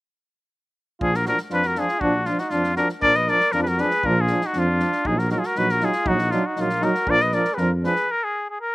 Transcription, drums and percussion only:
1.01 kick medium
1.14 snare soft
1.26 snare soft
1.38 snare soft
1.50 snare soft
1.63 snare soft
1.75 snare soft
1.88 snare soft
2.01 kick medium
2.25 snare soft
2.38 snare soft
2.50 snare soft
2.64 snare soft
2.76 snare soft
2.89 snare soft
3.02 kick medium
3.14 snare soft
3.28 snare soft
3.40 snare soft
3.52 snare soft
3.66 snare soft
3.78 snare soft
3.91 snare soft
4.03 kick medium
4.27 snare soft
4.41 snare soft
4.53 snare soft
4.80 snare soft
4.92 snare soft
5.05 kick medium
5.19 snare soft
5.30 snare soft
5.43 snare soft
5.55 snare soft
5.69 snare soft
5.80 snare soft
5.93 snare soft
6.06 kick medium
6.18 snare soft
6.31 snare soft
6.56 snare soft
6.69 snare soft
6.82 snare soft
6.95 snare soft
7.07 kick medium
7.20 snare soft
7.32 snare soft
7.45 snare soft
7.57 snare soft
7.84 snare soft
7.96 snare soft

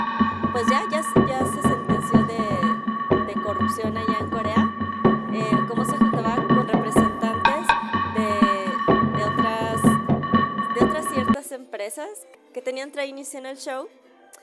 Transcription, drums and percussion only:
0.07 taiko high soft
0.07 high woodblock soft
0.19 taiko low-mid medium
0.19 taiko high medium
0.19 high woodblock medium
0.32 taiko low-mid medium
0.32 taiko high soft
0.43 taiko medium
0.43 taiko low-mid medium
0.43 taiko high medium
0.43 high woodblock soft
0.55 taiko low-mid medium
0.55 high woodblock soft
0.68 taiko high medium
0.68 high woodblock medium
0.80 taiko high soft
0.93 taiko high soft
0.93 high woodblock soft
1.05 taiko high soft
1.05 high woodblock soft
1.16 taiko loud
1.16 taiko low-mid loud
1.16 taiko mid loud
1.16 taiko high medium
1.16 high woodblock soft
1.40 taiko low-mid medium
1.40 taiko mid medium
1.40 taiko high medium
1.40 high woodblock soft
1.53 taiko high soft
1.53 high woodblock soft
1.64 taiko low-mid loud
1.64 taiko mid medium
1.64 taiko high medium
1.64 high woodblock soft
1.78 taiko high soft
1.89 taiko medium
1.89 taiko low-mid medium
1.89 taiko mid loud
1.89 taiko high soft
1.89 high woodblock soft
2.02 taiko high soft
2.02 high woodblock soft
2.14 taiko low-mid loud
2.14 taiko mid medium
2.14 taiko high medium
2.14 high woodblock soft
2.26 taiko high soft
2.38 taiko medium
2.38 taiko high soft
2.38 high woodblock soft
2.51 taiko low-mid medium
2.51 taiko mid medium
2.51 taiko high soft
2.51 high woodblock soft
2.63 taiko high medium
2.63 high woodblock medium
2.87 taiko high soft
2.87 high woodblock soft
2.99 taiko high soft
2.99 high woodblock soft
3.10 taiko loud
3.10 taiko low-mid loud
3.10 taiko high medium
3.10 high woodblock soft
3.35 taiko high soft
3.35 high woodblock soft
3.47 taiko low-mid medium
3.47 taiko high soft
3.47 high woodblock soft
3.59 taiko low-mid medium
3.59 taiko high medium
3.59 high woodblock soft
3.72 taiko high soft
3.84 taiko medium
3.84 taiko low-mid medium
3.84 taiko high soft
3.96 taiko low-mid medium
3.96 taiko high soft
3.96 high woodblock soft
4.08 taiko high medium
4.08 high woodblock soft
4.20 taiko low-mid loud
4.20 taiko high soft
4.32 taiko medium
4.32 taiko high medium
4.32 high woodblock soft
4.44 taiko low-mid medium
4.44 taiko high soft
4.44 high woodblock soft
4.56 taiko low-mid loud
4.56 taiko high medium
4.56 high woodblock medium
4.69 taiko high soft
4.80 taiko low-mid medium
4.80 taiko high soft
4.80 high woodblock soft
4.92 taiko high soft
4.92 high woodblock soft
5.04 taiko loud
5.04 taiko mid medium
5.04 taiko high medium
5.04 high woodblock medium
5.29 taiko high medium
5.29 high woodblock soft
5.40 taiko mid medium
5.40 taiko high soft
5.40 high woodblock soft
5.53 taiko mid medium
5.53 taiko high medium
5.53 high woodblock soft
5.65 taiko high soft
5.77 taiko medium
5.77 taiko mid medium
5.77 taiko high medium
5.77 high woodblock soft
5.89 taiko mid medium
5.89 taiko high soft
5.89 high woodblock soft
6.01 taiko high medium
6.01 high woodblock soft
6.13 taiko mid loud
6.25 taiko medium
6.25 taiko high medium
6.25 high woodblock soft
6.37 taiko mid loud
6.37 high woodblock soft
6.49 taiko mid loud
6.49 taiko high medium
6.49 high woodblock medium
6.62 taiko high soft
6.73 taiko mid loud
6.73 taiko high medium
6.73 high woodblock soft
6.85 taiko high soft
6.85 high woodblock soft
6.97 taiko loud
6.97 taiko low-mid loud
6.97 taiko high medium
6.97 high woodblock medium
7.22 taiko high medium
7.22 high woodblock soft
7.33 taiko low-mid medium
7.33 taiko high soft
7.33 high woodblock soft
7.45 taiko rim medium
7.45 taiko high medium
7.45 high woodblock soft
7.59 taiko high soft
7.69 taiko rim medium
7.69 taiko medium
7.69 high woodblock soft
7.82 taiko high soft
7.93 taiko low-mid medium
7.93 taiko high medium
7.93 high woodblock medium
8.05 taiko low-mid medium
8.05 taiko high soft
8.17 taiko low-mid medium
8.17 taiko high medium
8.17 high woodblock soft
8.29 taiko low-mid medium
8.29 taiko high soft
8.29 high woodblock soft
8.42 taiko high medium
8.42 high woodblock medium
8.55 taiko high soft
8.66 taiko high medium
8.66 high woodblock soft
8.79 taiko high soft
8.79 high woodblock soft
8.89 taiko loud
8.89 taiko low-mid medium
8.89 taiko mid medium
8.89 taiko high medium
8.89 high woodblock medium
9.01 taiko low-mid medium
9.01 taiko mid medium
9.01 taiko high medium
9.13 taiko low-mid medium
9.13 taiko mid medium
9.13 taiko high medium
9.13 high woodblock soft
9.25 taiko low-mid medium
9.25 taiko mid medium
9.25 taiko high soft
9.25 high woodblock medium
9.37 taiko low-mid medium
9.37 taiko mid medium
9.37 taiko high medium
9.37 high woodblock medium
9.51 taiko high soft
9.61 taiko medium
9.61 taiko low-mid medium
9.61 taiko mid medium
9.72 taiko low-mid medium
9.72 taiko mid medium
9.72 taiko high soft
9.72 high woodblock soft
9.85 taiko low-mid loud
9.85 taiko mid loud
9.85 taiko high medium
9.85 high woodblock medium
10.09 taiko medium
10.09 taiko low-mid medium
10.09 taiko mid loud
10.09 taiko high medium
10.21 taiko high soft
10.21 high woodblock soft
10.33 taiko low-mid medium
10.33 taiko mid medium
10.33 taiko high medium
10.33 high woodblock medium
10.46 taiko high soft
10.58 taiko high soft
10.58 high woodblock soft
10.69 taiko high soft
10.69 high woodblock soft
10.80 taiko loud
10.80 taiko low-mid loud
10.80 taiko high medium
10.80 high woodblock medium
11.06 high woodblock soft
11.16 taiko low-mid medium
11.16 taiko high medium
11.16 high woodblock soft
11.27 taiko medium
11.27 taiko low-mid medium
11.27 taiko high medium
11.27 high woodblock soft

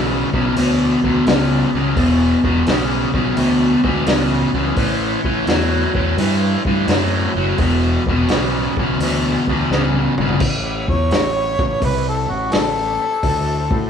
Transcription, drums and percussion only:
0.34 kick medium
0.56 open hi-hat medium
1.04 kick medium
1.27 snare loud
1.27 open hi-hat medium
1.96 kick loud
1.96 open hi-hat medium
2.44 kick medium
2.66 snare loud
2.66 open hi-hat soft
3.14 kick medium
3.37 open hi-hat medium
3.84 kick medium
4.07 snare loud
4.07 open hi-hat medium
4.77 kick loud
4.77 open hi-hat medium
5.24 kick medium
5.47 snare loud
5.47 open hi-hat soft
5.95 kick medium
6.18 open hi-hat medium
6.65 kick medium
6.88 snare loud
6.88 open hi-hat medium
7.58 kick loud
7.58 open hi-hat medium
8.06 kick medium
8.29 snare loud
8.29 open hi-hat medium
8.77 kick medium
9.00 open hi-hat medium
9.47 kick medium
9.72 snare medium
9.94 high tom medium
10.18 mid tom medium
10.29 floor tom medium
10.40 kick loud
10.40 crash loud
10.88 kick loud
11.11 snare loud
11.11 open hi-hat soft
11.59 kick loud
11.82 kick loud
11.82 open hi-hat medium
12.52 snare loud
12.52 open hi-hat medium
13.23 kick loud
13.23 open hi-hat medium
13.71 kick loud

